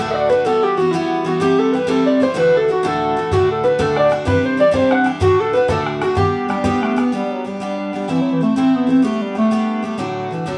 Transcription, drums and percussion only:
3.31 bodhran medium
3.79 bodhran medium
3.96 bodhran medium
4.12 bodhran medium
4.27 bodhran medium
4.74 bodhran medium
4.91 bodhran medium
5.06 bodhran medium
5.21 bodhran medium
5.69 bodhran medium
5.86 bodhran medium
6.02 bodhran medium
6.17 bodhran medium
6.50 bodhran medium
6.64 bodhran medium
6.83 bodhran medium
6.98 bodhran medium

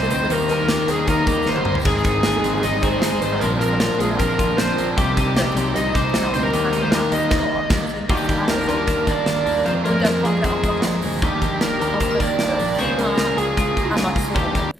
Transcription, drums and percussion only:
0.10 closed hi-hat medium
0.30 closed hi-hat medium
0.49 closed hi-hat medium
0.69 snare loud
0.69 closed hi-hat medium
0.88 closed hi-hat medium
1.07 kick medium
1.07 closed hi-hat medium
1.27 kick medium
1.27 closed hi-hat medium
1.46 snare medium
1.56 high tom medium
1.65 mid tom medium
1.75 floor tom medium
1.85 kick loud
1.85 crash medium
2.04 kick medium
2.04 closed hi-hat medium
2.23 snare loud
2.23 closed hi-hat medium
2.44 closed hi-hat medium
2.63 closed hi-hat medium
2.83 kick medium
2.83 closed hi-hat medium
3.02 snare loud
3.02 closed hi-hat loud
3.22 closed hi-hat medium
3.41 closed hi-hat medium
3.61 closed hi-hat medium
3.80 snare loud
3.80 closed hi-hat medium
4.00 closed hi-hat medium
4.19 kick medium
4.19 closed hi-hat medium
4.39 kick medium
4.39 closed hi-hat medium
4.58 snare loud
4.58 closed hi-hat medium
4.78 closed hi-hat medium
4.98 kick loud
4.98 closed hi-hat medium
5.17 kick medium
5.17 closed hi-hat medium
5.37 snare loud
5.37 closed hi-hat medium
5.57 closed hi-hat medium
5.76 closed hi-hat medium
5.95 kick medium
5.95 snare soft
5.95 closed hi-hat medium
6.14 snare loud
6.14 closed hi-hat medium
6.34 closed hi-hat medium
6.53 closed hi-hat medium
6.73 closed hi-hat medium
6.92 snare loud
6.92 closed hi-hat medium
7.12 closed hi-hat medium
7.31 kick loud
7.31 snare medium
7.31 crash medium
7.70 kick loud
7.70 snare loud
7.70 crash medium
8.09 kick loud
8.09 crash medium
8.29 kick medium
8.29 closed hi-hat medium
8.48 snare loud
8.48 closed hi-hat medium
8.69 closed hi-hat medium
8.87 kick medium
8.87 closed hi-hat medium
9.07 kick medium
9.07 snare soft
9.07 closed hi-hat medium
9.26 snare loud
9.26 closed hi-hat medium
9.46 open hi-hat medium
9.66 closed hi-hat medium
9.86 closed hi-hat medium
10.05 snare loud
10.05 closed hi-hat medium
10.25 closed hi-hat medium
10.44 kick medium
10.44 closed hi-hat medium
10.64 kick medium
10.64 closed hi-hat medium
10.82 snare loud
10.82 closed hi-hat medium
11.02 open hi-hat medium
11.22 kick loud
11.22 closed hi-hat medium
11.42 kick medium
11.42 closed hi-hat medium
11.61 snare loud
11.61 closed hi-hat medium
11.82 closed hi-hat medium
12.00 kick medium
12.00 closed hi-hat medium
12.20 kick medium
12.20 closed hi-hat medium
12.39 snare loud
12.39 closed hi-hat medium
12.59 open hi-hat medium
12.78 closed hi-hat medium
12.99 closed hi-hat medium
13.18 snare loud
13.18 closed hi-hat medium
13.38 closed hi-hat medium
13.57 kick medium
13.57 closed hi-hat medium
13.77 kick medium
13.77 closed hi-hat medium
13.97 snare loud
13.97 closed hi-hat medium
14.16 kick medium
14.16 open hi-hat medium
14.36 kick loud
14.36 closed hi-hat medium
14.55 kick medium
14.55 closed hi-hat medium

